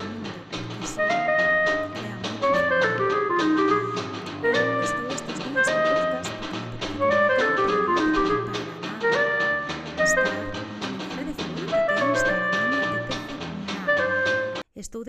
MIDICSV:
0, 0, Header, 1, 5, 480
1, 0, Start_track
1, 0, Tempo, 286396
1, 1334, Time_signature, 4, 2, 24, 8
1, 24500, End_track
2, 0, Start_track
2, 0, Title_t, "Clarinet"
2, 0, Program_c, 0, 71
2, 1651, Note_on_c, 0, 75, 73
2, 1842, Note_on_c, 0, 77, 72
2, 1868, Note_off_c, 0, 75, 0
2, 2117, Note_off_c, 0, 77, 0
2, 2145, Note_on_c, 0, 75, 84
2, 3115, Note_off_c, 0, 75, 0
2, 4063, Note_on_c, 0, 73, 76
2, 4256, Note_on_c, 0, 74, 84
2, 4281, Note_off_c, 0, 73, 0
2, 4525, Note_off_c, 0, 74, 0
2, 4539, Note_on_c, 0, 72, 89
2, 4762, Note_on_c, 0, 69, 76
2, 4787, Note_off_c, 0, 72, 0
2, 5007, Note_off_c, 0, 69, 0
2, 5017, Note_on_c, 0, 67, 79
2, 5246, Note_on_c, 0, 68, 81
2, 5271, Note_off_c, 0, 67, 0
2, 5499, Note_off_c, 0, 68, 0
2, 5525, Note_on_c, 0, 65, 74
2, 5718, Note_on_c, 0, 63, 66
2, 5743, Note_off_c, 0, 65, 0
2, 5976, Note_off_c, 0, 63, 0
2, 5998, Note_on_c, 0, 67, 80
2, 6152, Note_off_c, 0, 67, 0
2, 6215, Note_on_c, 0, 68, 70
2, 6364, Note_off_c, 0, 68, 0
2, 7436, Note_on_c, 0, 70, 79
2, 7611, Note_on_c, 0, 74, 82
2, 7636, Note_off_c, 0, 70, 0
2, 8362, Note_off_c, 0, 74, 0
2, 9329, Note_on_c, 0, 72, 85
2, 9512, Note_on_c, 0, 75, 75
2, 9537, Note_off_c, 0, 72, 0
2, 10271, Note_off_c, 0, 75, 0
2, 11745, Note_on_c, 0, 73, 75
2, 11911, Note_on_c, 0, 74, 89
2, 11936, Note_off_c, 0, 73, 0
2, 12190, Note_off_c, 0, 74, 0
2, 12219, Note_on_c, 0, 72, 87
2, 12427, Note_on_c, 0, 69, 74
2, 12452, Note_off_c, 0, 72, 0
2, 12688, Note_off_c, 0, 69, 0
2, 12701, Note_on_c, 0, 67, 82
2, 12914, Note_on_c, 0, 68, 79
2, 12940, Note_off_c, 0, 67, 0
2, 13172, Note_off_c, 0, 68, 0
2, 13204, Note_on_c, 0, 65, 69
2, 13406, Note_on_c, 0, 63, 65
2, 13431, Note_off_c, 0, 65, 0
2, 13657, Note_off_c, 0, 63, 0
2, 13680, Note_on_c, 0, 67, 79
2, 13831, Note_off_c, 0, 67, 0
2, 13900, Note_on_c, 0, 68, 70
2, 14046, Note_off_c, 0, 68, 0
2, 15137, Note_on_c, 0, 70, 77
2, 15342, Note_on_c, 0, 74, 83
2, 15367, Note_off_c, 0, 70, 0
2, 16063, Note_off_c, 0, 74, 0
2, 16748, Note_on_c, 0, 75, 91
2, 17006, Note_off_c, 0, 75, 0
2, 17040, Note_on_c, 0, 72, 90
2, 17136, Note_off_c, 0, 72, 0
2, 19653, Note_on_c, 0, 76, 73
2, 19881, Note_off_c, 0, 76, 0
2, 19917, Note_on_c, 0, 74, 82
2, 20140, Note_on_c, 0, 73, 73
2, 20165, Note_off_c, 0, 74, 0
2, 20347, Note_off_c, 0, 73, 0
2, 20357, Note_on_c, 0, 72, 77
2, 20589, Note_on_c, 0, 74, 77
2, 20614, Note_off_c, 0, 72, 0
2, 21998, Note_off_c, 0, 74, 0
2, 23260, Note_on_c, 0, 74, 82
2, 23454, Note_on_c, 0, 72, 69
2, 23479, Note_off_c, 0, 74, 0
2, 24198, Note_off_c, 0, 72, 0
2, 24500, End_track
3, 0, Start_track
3, 0, Title_t, "Upright bass"
3, 0, Program_c, 1, 32
3, 0, Note_on_c, 1, 31, 78
3, 353, Note_off_c, 1, 31, 0
3, 365, Note_on_c, 1, 33, 72
3, 835, Note_off_c, 1, 33, 0
3, 846, Note_on_c, 1, 34, 77
3, 1316, Note_off_c, 1, 34, 0
3, 1335, Note_on_c, 1, 36, 69
3, 1781, Note_off_c, 1, 36, 0
3, 1791, Note_on_c, 1, 39, 76
3, 2269, Note_off_c, 1, 39, 0
3, 2279, Note_on_c, 1, 41, 67
3, 2740, Note_off_c, 1, 41, 0
3, 2750, Note_on_c, 1, 43, 76
3, 3215, Note_off_c, 1, 43, 0
3, 3225, Note_on_c, 1, 46, 78
3, 3691, Note_off_c, 1, 46, 0
3, 3701, Note_on_c, 1, 45, 80
3, 4180, Note_off_c, 1, 45, 0
3, 4190, Note_on_c, 1, 41, 81
3, 4669, Note_off_c, 1, 41, 0
3, 4684, Note_on_c, 1, 34, 83
3, 5156, Note_off_c, 1, 34, 0
3, 5166, Note_on_c, 1, 36, 77
3, 5626, Note_off_c, 1, 36, 0
3, 5636, Note_on_c, 1, 35, 83
3, 6102, Note_off_c, 1, 35, 0
3, 6112, Note_on_c, 1, 34, 77
3, 6590, Note_off_c, 1, 34, 0
3, 6604, Note_on_c, 1, 32, 85
3, 7076, Note_off_c, 1, 32, 0
3, 7090, Note_on_c, 1, 31, 75
3, 7559, Note_off_c, 1, 31, 0
3, 7571, Note_on_c, 1, 34, 82
3, 8039, Note_off_c, 1, 34, 0
3, 8055, Note_on_c, 1, 38, 82
3, 8516, Note_off_c, 1, 38, 0
3, 8526, Note_on_c, 1, 39, 83
3, 8989, Note_off_c, 1, 39, 0
3, 8999, Note_on_c, 1, 36, 75
3, 9473, Note_off_c, 1, 36, 0
3, 9486, Note_on_c, 1, 39, 85
3, 9942, Note_off_c, 1, 39, 0
3, 9952, Note_on_c, 1, 41, 73
3, 10417, Note_off_c, 1, 41, 0
3, 10427, Note_on_c, 1, 45, 80
3, 10906, Note_off_c, 1, 45, 0
3, 10916, Note_on_c, 1, 46, 76
3, 11374, Note_off_c, 1, 46, 0
3, 11384, Note_on_c, 1, 43, 83
3, 11859, Note_off_c, 1, 43, 0
3, 11869, Note_on_c, 1, 45, 78
3, 12347, Note_off_c, 1, 45, 0
3, 12363, Note_on_c, 1, 38, 81
3, 12523, Note_off_c, 1, 38, 0
3, 12523, Note_on_c, 1, 34, 56
3, 12682, Note_off_c, 1, 34, 0
3, 12692, Note_on_c, 1, 33, 61
3, 12832, Note_off_c, 1, 33, 0
3, 12842, Note_on_c, 1, 41, 81
3, 13313, Note_off_c, 1, 41, 0
3, 13331, Note_on_c, 1, 36, 85
3, 13797, Note_off_c, 1, 36, 0
3, 13810, Note_on_c, 1, 34, 84
3, 14277, Note_off_c, 1, 34, 0
3, 14295, Note_on_c, 1, 38, 85
3, 14561, Note_off_c, 1, 38, 0
3, 14777, Note_on_c, 1, 39, 78
3, 15233, Note_off_c, 1, 39, 0
3, 15243, Note_on_c, 1, 36, 88
3, 15712, Note_off_c, 1, 36, 0
3, 15741, Note_on_c, 1, 38, 77
3, 16192, Note_off_c, 1, 38, 0
3, 16202, Note_on_c, 1, 39, 88
3, 16671, Note_off_c, 1, 39, 0
3, 16688, Note_on_c, 1, 41, 80
3, 17141, Note_off_c, 1, 41, 0
3, 17151, Note_on_c, 1, 43, 83
3, 17625, Note_off_c, 1, 43, 0
3, 17636, Note_on_c, 1, 45, 82
3, 18108, Note_off_c, 1, 45, 0
3, 18115, Note_on_c, 1, 48, 86
3, 18389, Note_off_c, 1, 48, 0
3, 18582, Note_on_c, 1, 41, 73
3, 19060, Note_off_c, 1, 41, 0
3, 19072, Note_on_c, 1, 40, 83
3, 19545, Note_off_c, 1, 40, 0
3, 19558, Note_on_c, 1, 36, 76
3, 20018, Note_off_c, 1, 36, 0
3, 20028, Note_on_c, 1, 34, 81
3, 20503, Note_off_c, 1, 34, 0
3, 20526, Note_on_c, 1, 35, 75
3, 20794, Note_off_c, 1, 35, 0
3, 20993, Note_on_c, 1, 33, 85
3, 21455, Note_off_c, 1, 33, 0
3, 21465, Note_on_c, 1, 34, 80
3, 21927, Note_off_c, 1, 34, 0
3, 21937, Note_on_c, 1, 38, 84
3, 22410, Note_off_c, 1, 38, 0
3, 22420, Note_on_c, 1, 40, 76
3, 22890, Note_off_c, 1, 40, 0
3, 22900, Note_on_c, 1, 42, 76
3, 23379, Note_off_c, 1, 42, 0
3, 23405, Note_on_c, 1, 43, 77
3, 23871, Note_off_c, 1, 43, 0
3, 23884, Note_on_c, 1, 45, 80
3, 24334, Note_off_c, 1, 45, 0
3, 24344, Note_on_c, 1, 38, 82
3, 24500, Note_off_c, 1, 38, 0
3, 24500, End_track
4, 0, Start_track
4, 0, Title_t, "Muted upright bass strokes"
4, 14584, Note_on_c, 9, 29, 38
4, 14751, Note_off_c, 9, 29, 0
4, 18406, Note_on_c, 9, 29, 36
4, 18573, Note_off_c, 9, 29, 0
4, 20806, Note_on_c, 9, 29, 36
4, 20974, Note_off_c, 9, 29, 0
4, 24500, End_track
5, 0, Start_track
5, 0, Title_t, "Drums"
5, 397, Note_on_c, 9, 25, 42
5, 397, Note_on_c, 9, 38, 36
5, 565, Note_off_c, 9, 38, 0
5, 872, Note_on_c, 9, 44, 52
5, 877, Note_on_c, 9, 38, 49
5, 1040, Note_off_c, 9, 44, 0
5, 1045, Note_off_c, 9, 38, 0
5, 1168, Note_on_c, 9, 38, 33
5, 1336, Note_off_c, 9, 38, 0
5, 1361, Note_off_c, 9, 25, 0
5, 1361, Note_on_c, 9, 25, 48
5, 1361, Note_on_c, 9, 38, 38
5, 1529, Note_off_c, 9, 38, 0
5, 1830, Note_on_c, 9, 44, 54
5, 1835, Note_on_c, 9, 38, 52
5, 1998, Note_off_c, 9, 44, 0
5, 2003, Note_off_c, 9, 38, 0
5, 2313, Note_off_c, 9, 25, 0
5, 2313, Note_on_c, 9, 25, 45
5, 2313, Note_on_c, 9, 38, 37
5, 2481, Note_off_c, 9, 38, 0
5, 2779, Note_on_c, 9, 44, 50
5, 2784, Note_on_c, 9, 38, 52
5, 2947, Note_off_c, 9, 44, 0
5, 2952, Note_off_c, 9, 38, 0
5, 3271, Note_off_c, 9, 25, 0
5, 3271, Note_on_c, 9, 25, 52
5, 3271, Note_on_c, 9, 38, 42
5, 3438, Note_off_c, 9, 38, 0
5, 3743, Note_on_c, 9, 44, 57
5, 3748, Note_on_c, 9, 38, 58
5, 3910, Note_off_c, 9, 44, 0
5, 3915, Note_off_c, 9, 38, 0
5, 4043, Note_on_c, 9, 38, 37
5, 4210, Note_off_c, 9, 38, 0
5, 4243, Note_off_c, 9, 25, 0
5, 4243, Note_on_c, 9, 25, 45
5, 4243, Note_on_c, 9, 38, 40
5, 4411, Note_off_c, 9, 38, 0
5, 4708, Note_on_c, 9, 44, 55
5, 4713, Note_on_c, 9, 38, 58
5, 4875, Note_off_c, 9, 44, 0
5, 4880, Note_off_c, 9, 38, 0
5, 4993, Note_on_c, 9, 36, 54
5, 5161, Note_off_c, 9, 36, 0
5, 5181, Note_off_c, 9, 25, 0
5, 5181, Note_on_c, 9, 25, 55
5, 5181, Note_on_c, 9, 38, 44
5, 5349, Note_off_c, 9, 38, 0
5, 5669, Note_on_c, 9, 44, 64
5, 5674, Note_on_c, 9, 38, 58
5, 5837, Note_off_c, 9, 44, 0
5, 5842, Note_off_c, 9, 38, 0
5, 5974, Note_on_c, 9, 38, 38
5, 6141, Note_off_c, 9, 38, 0
5, 6155, Note_off_c, 9, 25, 0
5, 6155, Note_on_c, 9, 25, 45
5, 6155, Note_on_c, 9, 38, 39
5, 6323, Note_off_c, 9, 38, 0
5, 6635, Note_on_c, 9, 44, 57
5, 6640, Note_on_c, 9, 38, 59
5, 6802, Note_off_c, 9, 44, 0
5, 6807, Note_off_c, 9, 38, 0
5, 6923, Note_on_c, 9, 38, 38
5, 7090, Note_off_c, 9, 38, 0
5, 7133, Note_off_c, 9, 25, 0
5, 7133, Note_on_c, 9, 25, 51
5, 7133, Note_on_c, 9, 38, 43
5, 7301, Note_off_c, 9, 38, 0
5, 7602, Note_on_c, 9, 44, 58
5, 7607, Note_on_c, 9, 38, 63
5, 7770, Note_off_c, 9, 44, 0
5, 7775, Note_off_c, 9, 38, 0
5, 8071, Note_off_c, 9, 25, 0
5, 8071, Note_on_c, 9, 25, 50
5, 8071, Note_on_c, 9, 38, 43
5, 8239, Note_off_c, 9, 38, 0
5, 8535, Note_on_c, 9, 44, 52
5, 8540, Note_on_c, 9, 38, 55
5, 8703, Note_off_c, 9, 44, 0
5, 8708, Note_off_c, 9, 38, 0
5, 8841, Note_on_c, 9, 38, 37
5, 9009, Note_off_c, 9, 38, 0
5, 9035, Note_off_c, 9, 25, 0
5, 9035, Note_on_c, 9, 25, 49
5, 9035, Note_on_c, 9, 38, 41
5, 9203, Note_off_c, 9, 38, 0
5, 9503, Note_on_c, 9, 44, 60
5, 9508, Note_on_c, 9, 38, 61
5, 9671, Note_off_c, 9, 44, 0
5, 9676, Note_off_c, 9, 38, 0
5, 9791, Note_on_c, 9, 38, 38
5, 9958, Note_off_c, 9, 38, 0
5, 9981, Note_off_c, 9, 25, 0
5, 9981, Note_on_c, 9, 25, 47
5, 9981, Note_on_c, 9, 38, 44
5, 10148, Note_off_c, 9, 38, 0
5, 10460, Note_on_c, 9, 44, 43
5, 10465, Note_on_c, 9, 38, 56
5, 10628, Note_off_c, 9, 44, 0
5, 10633, Note_off_c, 9, 38, 0
5, 10753, Note_on_c, 9, 38, 39
5, 10920, Note_off_c, 9, 38, 0
5, 10943, Note_off_c, 9, 25, 0
5, 10943, Note_on_c, 9, 25, 54
5, 10943, Note_on_c, 9, 38, 45
5, 11111, Note_off_c, 9, 38, 0
5, 11413, Note_on_c, 9, 44, 55
5, 11418, Note_on_c, 9, 38, 60
5, 11581, Note_off_c, 9, 44, 0
5, 11586, Note_off_c, 9, 38, 0
5, 11906, Note_off_c, 9, 25, 0
5, 11906, Note_on_c, 9, 25, 47
5, 11906, Note_on_c, 9, 38, 44
5, 12074, Note_off_c, 9, 38, 0
5, 12370, Note_on_c, 9, 44, 57
5, 12375, Note_on_c, 9, 38, 58
5, 12538, Note_off_c, 9, 44, 0
5, 12543, Note_off_c, 9, 38, 0
5, 12670, Note_on_c, 9, 38, 38
5, 12838, Note_off_c, 9, 38, 0
5, 12856, Note_off_c, 9, 25, 0
5, 12856, Note_on_c, 9, 25, 50
5, 12856, Note_on_c, 9, 38, 44
5, 13023, Note_off_c, 9, 38, 0
5, 13339, Note_on_c, 9, 44, 64
5, 13344, Note_on_c, 9, 38, 62
5, 13507, Note_off_c, 9, 44, 0
5, 13512, Note_off_c, 9, 38, 0
5, 13628, Note_on_c, 9, 38, 39
5, 13796, Note_off_c, 9, 38, 0
5, 13817, Note_off_c, 9, 25, 0
5, 13817, Note_on_c, 9, 25, 44
5, 13817, Note_on_c, 9, 38, 42
5, 13985, Note_off_c, 9, 38, 0
5, 14302, Note_on_c, 9, 44, 50
5, 14307, Note_on_c, 9, 38, 54
5, 14469, Note_off_c, 9, 44, 0
5, 14474, Note_off_c, 9, 38, 0
5, 14790, Note_off_c, 9, 25, 0
5, 14790, Note_on_c, 9, 25, 44
5, 14790, Note_on_c, 9, 38, 47
5, 14957, Note_off_c, 9, 38, 0
5, 15084, Note_on_c, 9, 38, 40
5, 15252, Note_off_c, 9, 38, 0
5, 15270, Note_on_c, 9, 44, 58
5, 15275, Note_on_c, 9, 38, 59
5, 15437, Note_off_c, 9, 44, 0
5, 15443, Note_off_c, 9, 38, 0
5, 15749, Note_off_c, 9, 25, 0
5, 15749, Note_on_c, 9, 25, 50
5, 15749, Note_on_c, 9, 38, 44
5, 15917, Note_off_c, 9, 38, 0
5, 16234, Note_on_c, 9, 44, 59
5, 16239, Note_on_c, 9, 38, 59
5, 16401, Note_off_c, 9, 44, 0
5, 16406, Note_off_c, 9, 38, 0
5, 16516, Note_on_c, 9, 38, 40
5, 16683, Note_off_c, 9, 38, 0
5, 16709, Note_off_c, 9, 25, 0
5, 16709, Note_on_c, 9, 25, 52
5, 16709, Note_on_c, 9, 38, 47
5, 16877, Note_off_c, 9, 38, 0
5, 17173, Note_on_c, 9, 44, 50
5, 17178, Note_on_c, 9, 38, 57
5, 17341, Note_off_c, 9, 44, 0
5, 17346, Note_off_c, 9, 38, 0
5, 17661, Note_off_c, 9, 25, 0
5, 17661, Note_on_c, 9, 25, 49
5, 17661, Note_on_c, 9, 38, 43
5, 17829, Note_off_c, 9, 38, 0
5, 18122, Note_on_c, 9, 44, 54
5, 18127, Note_on_c, 9, 38, 55
5, 18290, Note_off_c, 9, 44, 0
5, 18295, Note_off_c, 9, 38, 0
5, 18416, Note_on_c, 9, 38, 37
5, 18584, Note_off_c, 9, 38, 0
5, 18596, Note_off_c, 9, 25, 0
5, 18596, Note_on_c, 9, 25, 45
5, 18596, Note_on_c, 9, 38, 38
5, 18764, Note_off_c, 9, 38, 0
5, 19076, Note_on_c, 9, 44, 58
5, 19081, Note_on_c, 9, 38, 53
5, 19244, Note_off_c, 9, 44, 0
5, 19249, Note_off_c, 9, 38, 0
5, 19371, Note_on_c, 9, 38, 36
5, 19538, Note_off_c, 9, 38, 0
5, 19565, Note_off_c, 9, 25, 0
5, 19565, Note_on_c, 9, 25, 46
5, 19565, Note_on_c, 9, 38, 40
5, 19733, Note_off_c, 9, 38, 0
5, 20042, Note_on_c, 9, 44, 52
5, 20047, Note_on_c, 9, 38, 55
5, 20210, Note_off_c, 9, 44, 0
5, 20215, Note_off_c, 9, 38, 0
5, 20334, Note_on_c, 9, 38, 36
5, 20501, Note_off_c, 9, 38, 0
5, 20522, Note_off_c, 9, 25, 0
5, 20522, Note_on_c, 9, 25, 45
5, 20522, Note_on_c, 9, 38, 42
5, 20690, Note_off_c, 9, 38, 0
5, 20984, Note_on_c, 9, 44, 50
5, 20989, Note_on_c, 9, 38, 58
5, 21152, Note_off_c, 9, 44, 0
5, 21157, Note_off_c, 9, 38, 0
5, 21304, Note_on_c, 9, 38, 38
5, 21472, Note_off_c, 9, 38, 0
5, 21482, Note_off_c, 9, 25, 0
5, 21482, Note_on_c, 9, 25, 42
5, 21482, Note_on_c, 9, 38, 39
5, 21650, Note_off_c, 9, 38, 0
5, 21963, Note_on_c, 9, 44, 57
5, 21969, Note_on_c, 9, 38, 53
5, 22131, Note_off_c, 9, 44, 0
5, 22136, Note_off_c, 9, 38, 0
5, 22260, Note_on_c, 9, 38, 35
5, 22427, Note_off_c, 9, 38, 0
5, 22458, Note_off_c, 9, 25, 0
5, 22458, Note_on_c, 9, 25, 42
5, 22458, Note_on_c, 9, 38, 42
5, 22625, Note_off_c, 9, 38, 0
5, 22919, Note_on_c, 9, 44, 56
5, 22924, Note_on_c, 9, 38, 57
5, 23087, Note_off_c, 9, 44, 0
5, 23092, Note_off_c, 9, 38, 0
5, 23400, Note_off_c, 9, 25, 0
5, 23400, Note_on_c, 9, 25, 53
5, 23400, Note_on_c, 9, 38, 43
5, 23568, Note_off_c, 9, 38, 0
5, 23887, Note_on_c, 9, 44, 56
5, 23892, Note_on_c, 9, 38, 56
5, 24054, Note_off_c, 9, 44, 0
5, 24059, Note_off_c, 9, 38, 0
5, 24380, Note_off_c, 9, 25, 0
5, 24380, Note_on_c, 9, 25, 48
5, 24380, Note_on_c, 9, 38, 44
5, 24500, Note_off_c, 9, 25, 0
5, 24500, Note_off_c, 9, 38, 0
5, 24500, End_track
0, 0, End_of_file